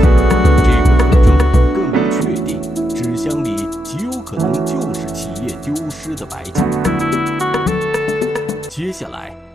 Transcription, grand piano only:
\new Staff \with { instrumentName = "Grand piano" } { \time 4/4 \key fis \minor \tempo 4 = 110 <fis a b d' gis'>4. r2 <fis a b d' a'>8 | <e a cis' fis'>1 | <e a cis' fis'>1 | <d a b fis'>1 | }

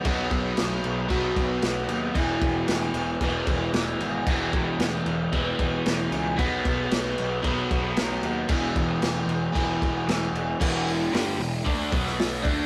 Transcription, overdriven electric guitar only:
\new Staff \with { instrumentName = "Overdriven electric guitar" } { \clef bass \time 4/4 \key b \mixolydian \tempo 4 = 114 <b, fis b>2 <b, fis b>2 | <e, b, e>2 <e, b, e>2 | <e, b, e>2 <e, b, e>2 | <b, fis b>2 <b, fis b>2 |
<e, b, e>2 <e, b, e>2 | \key b \dorian <e, b, e>4 <g, d g>8 <e, b,>8 <d a d'>8 <b, fis b>4 <d a d'>8 | }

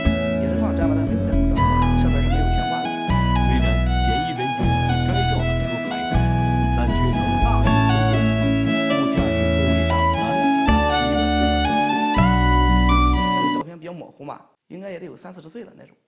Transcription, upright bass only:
\new Staff \with { instrumentName = "Upright bass" } { \clef bass \time 3/4 \key a \major \tempo 4 = 119 e,4. gis,,8 fis,,8 e,,8 | e,,2 r4 | b,,2 r4 | e,,2 r4 |
b,,4. e,,8 fis,,8 gis,,8 | a,,2 r4 | e,2 r4 | d,2 r4 |
b,,2 r4 | }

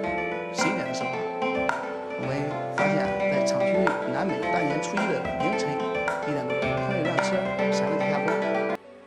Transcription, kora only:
<<
  \new Staff \with { instrumentName = "Kora" } { \time 4/4 \key f \lydian \tempo 4 = 109 << { r1 | r1 | r1 | d''16 c''16 d''16 e''16 d''16 e''16 c''16 a'16 b'16 c''16 a'16 g'16 a'16 b'16 g'16 f'16 | } \\ { a'16 d''16 b'8 c''8 e''8 a'8. d''8. r16 d''16~ | d''16 a'16 f'8 g'8 b'8 e'8. a'8. r16 a'16~ | a'16 d''16 b'8 c''8 e''8 a'8. d''8. r16 d''16~ | d''16 r2. r8. | } >> }
  \new Staff \with { instrumentName = "Kora" } { \time 4/4 \key f \lydian f8 r8 c'8 r16 c'8 r16 c'8 r16 a'8 r16 | c8 r8 g8 r16 g8 r16 g8 r16 e'8 r16 | f8 r8 c'8 r16 c'8 r16 c'8 r16 a'8 r16 | c8 r8 g8 r16 g8 r16 g8 r16 e'8 r16 | }
>>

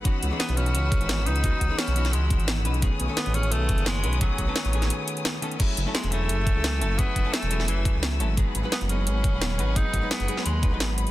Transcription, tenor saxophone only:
\new Staff \with { instrumentName = "Tenor saxophone" } { \time 4/4 \key fis \dorian \tempo 4 = 173 r4 b8 cis'2 dis'8~ | dis'4 cis'4 gis4 r4 | r4 b8 cis'8 a4 gis4 | fis2. r4 |
r4 gis8 a2~ a8 | b4 a4 e4 r4 | r4 b8 cis'2~ cis'8 | dis'4 b4 gis4 r4 | }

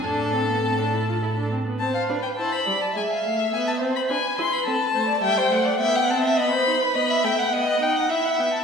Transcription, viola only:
\new Staff \with { instrumentName = "Viola" } { \time 3/4 \key a \minor \tempo 4 = 104 d'8 c'16 b16 c'16 d'16 e'16 f'16 e'16 d'16 c'16 b16 | c'8 d'8 e'8 g8 gis8 a8 | b8 c'8 d'8 e'8 c'8 a8 | g8 a8 b8 c'8 b8 dis'8 |
b8 a8 b8 dis'8 e'8 b8 | }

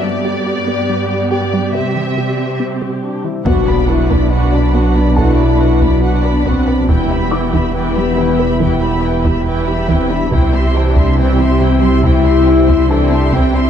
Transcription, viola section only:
\new Staff \with { instrumentName = "Viola section" } { \time 4/4 \key b \phrygian \tempo 4 = 70 << { g'2.~ g'8. r16 | fis'16 d'16 fis'16 d'16 fis'16 d'16 fis'16 d'16 fis'16 d'16 fis'16 d'16 fis'16 d'16 fis'16 d'16 | e'16 g'16 e'16 g'16 e'16 g'16 e'16 g'16 e'16 g'16 e'16 g'16 e'16 g'16 e'16 g'16 | e'16 g'16 e'16 g'16 e'16 g'16 e'16 g'16 e'16 g'16 e'16 g'16 e'16 g'16 e'16 g'16 | } \\ { b2 c'4.~ c'16 r16 | d'16 b16 d'16 b16 d'16 b16 d'16 b16 d'16 b16 d'16 b16 d'16 b16 d'16 b16 | e16 g16 e16 g16 e16 g16 e16 g16 e16 g16 e16 g16 e16 g16 e16 g16 | e16 g16 e16 g16 e16 g16 e16 g16 e16 g16 e16 g16 e16 g16 e16 g16 | } >> }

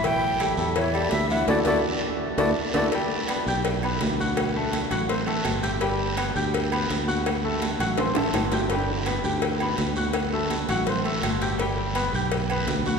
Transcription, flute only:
\new Staff \with { instrumentName = "Flute" } { \time 4/4 \key g \major \tempo 4 = 166 g''4. r8 cis''8 d''8 e''8 fis''8 | d''8 d''8 r4. d''8 r8 d''8 | r1 | r1 |
r1 | r1 | r1 | r1 |
r1 | }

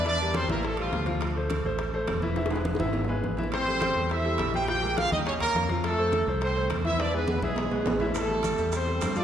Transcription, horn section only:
\new Staff \with { instrumentName = "Horn section" } { \time 4/4 \key e \phrygian \tempo 4 = 208 <d' d''>4 <c' c''>8 <bes bes'>8 <a a'>8 <f f'>4 r8 | r1 | r1 | <c' c''>2 <e' e''>4. <g' g''>8 |
<g' g''>4 <f' f''>8 <ees' ees''>8 <des' des''>8 <bes bes'>4 r8 | <a a'>4. r8 <c' c''>4 r8 <e' e''>8 | <d' d''>8 <b b'>4 <gis gis'>2 r8 | <a a'>2 <c' c''>4. <d' d''>8 | }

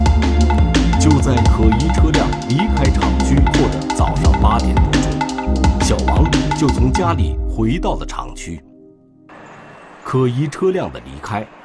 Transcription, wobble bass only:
\new Staff \with { instrumentName = "Wobble bass" } { \clef bass \time 4/4 \key d \phrygian \tempo 4 = 172 d,4. a,,4 f,4 f,8 | c,4. g,,4 r4 c,8~ | c,4. g,,4 r4 g,,8 | c,4. g,,4 r4 c,8~ |
c,4. g,,4 r8 c,4 | r1 | r1 | }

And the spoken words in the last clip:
就在可疑车辆离开厂区后的早上八点多钟，小王就从家里回到了厂区。可疑车辆的离开